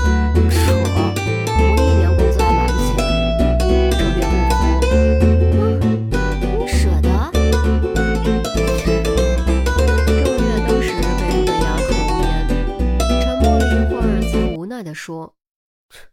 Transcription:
Already playing: B4
0.04 D2 D3 F#3 A3 E4 F#4
0.34 E2 D3 F#3 A3 E4 F#4
0.51 F#4 G4
0.55 A3 E4 A4
0.65 F#2 D3 F#3 A3 E4 F#4 C5
0.85 D5
0.96 G2 D3 F#3 A3 E4 F#4
1.16 G4
1.26 A2 E3 G3 C4 E4 A4
1.47 A4
1.55 D2 E3 G3 C4 E4 A4
1.76 C4 E4 A4 C5
1.87 E2 E3 G3 C4 E4 A4
2.18 C2 E3 G3 C4 E4 A4
2.39 A4
2.48 B1 B2 E3 B3 D4 G4
2.68 B4
2.78 G1 B2 E3 B3 D4 G4
2.96 B3 D4 G4 E5
3.08 A1 B2 E3 B3 D4 G4
3.39 B1 B2 E3 B3 D4 G4
3.60 F#4
3.68 C2 C3 G3 B3 E4 G4
3.91 G4
3.99 G1 C3 G3 B3 E4 G4
4.17 B3 E4 G4
4.22 A4
4.30 B1 C3 G3 B3 E4 G4
4.50 B4
4.60 C2 C3 G3 B3 E4 G4
4.82 C5
4.91 D2 D3 A3 C4 F#4 A4
5.20 E2 D3 A3 C4 F#4 A4
5.40 C4 F#4 A4
5.51 F#2 D3 A3 C4 F#4 A4
5.81 A2 D3 A3 C4 F#4 A4
6.11 G1 D3 F#3 B3 D4 G4 B4
6.32 G4
6.41 D3 F#3 B3 D4 G4
6.60 B3 D4 G4
6.72 D2 D3 F#3 B3 D4 G4
7.03 D3 F#3 B3 D4 G4
7.32 D2 D3 A3 C4 F#4 A4 D5
7.52 B4
7.64 D3 A3 C4 F#4 A4
7.82 C4 F#4 A4
7.94 A1 D3 A3 C4 F#4 A4 F#5
8.15 A4
8.24 D3 A3 C4 F#4 A4 C5
8.44 E5
8.54 A1 E3 G3 C4 E4 A4 D5
8.67 C5
8.78 D5
8.85 A1 E3 G3 C4 E4 A4 E5
9.05 C4 E4 A4 D5
9.15 B1 E3 G3 C4 E4 A4 C5
9.38 E4
9.46 C2 E3 G3 C4 E4 G4 A4
9.66 B4
9.76 D2 D3 A3 C4 F#4 A4 C5
9.87 B4
9.98 C5
10.07 D3 A3 C4 F#4 A4 D5
10.24 C4 F#4 A4 C5
10.37 A1 D3 A3 C4 F#4 A4 B4
10.57 D4
10.68 D3 A3 C4 F#4 A4
10.88 A4
10.97 G1 D3 F#3 B3 D4 G4
11.02 B4
11.18 D4
11.28 D3 F#3 B3 D4 F#4 G4
11.47 B3 D4 G4 A4
11.58 G1 D3 F#3 B3 D4 G4 B4
11.78 C5
11.88 F#1 D3 F#3 B3 D4 G4 A4
12.08 F#4
12.18 E1 E3 B3 D4 G4
12.23 G4
12.49 E3 B3 D4 G4
12.67 B3 D4 G4
12.79 B1 E3 B3 D4 G4
13.00 E5
13.09 E3 B3 D4 G4
13.40 D2 D3 A3 C4 F#4 A4
13.44 F5
13.60 F#5
13.70 D3 A3 C4 F#4 A4
13.89 C4 F#4 A4
14.00 A1 D3 A3 C4 F#4 A4
14.22 D5
14.33 D3 A3 C4 F#4 A4

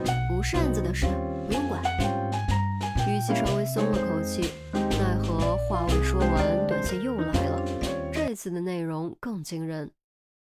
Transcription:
0.04 B1 F#5, snare, hi-hat pedal
0.54 C2 F#3 B3 C4 D#4, snare
1.01 D#2 G3 C4 C#4 F4, brush sweep, snare
1.50 F2 G#5, snare, hi-hat pedal
1.83 F#5, snare
1.98 G#2 G3 C4 C#4 F4, snare, hi-hat pedal
2.04 G5
2.32 G#5, snare
2.48 G2 A#5, brush sweep, snare
2.81 G#5, snare
2.95 A#2 G5, snare
3.28 G3 A#3 C#4 E4 F5
3.45 C3 E5, snare, hi-hat pedal
3.77 G#3 C4 D#4 G#4 C#5, snare
3.93 F2 C5, brush sweep, snare
4.42 D#2, snare, hi-hat pedal
4.73 G#3 C4 D#4 G4, snare
4.90 G#1, snare, hi-hat pedal
5.23 snare
5.38 A#1 D5, brush sweep, snare
5.70 E4 F4
5.87 C2, snare, hi-hat pedal
5.92 G#4
6.20 G#3 C4 D4 G4 C5, snare
6.35 D2 D5, snare
6.71 C5
6.84 D#2, brush sweep, snare
6.89 A#4
7.18 D#4
7.33 F2 G3 C4 C#4 F4, snare, hi-hat pedal
7.66 snare
7.81 D#2, snare, hi-hat pedal
7.86 C#5
8.15 D#5, snare

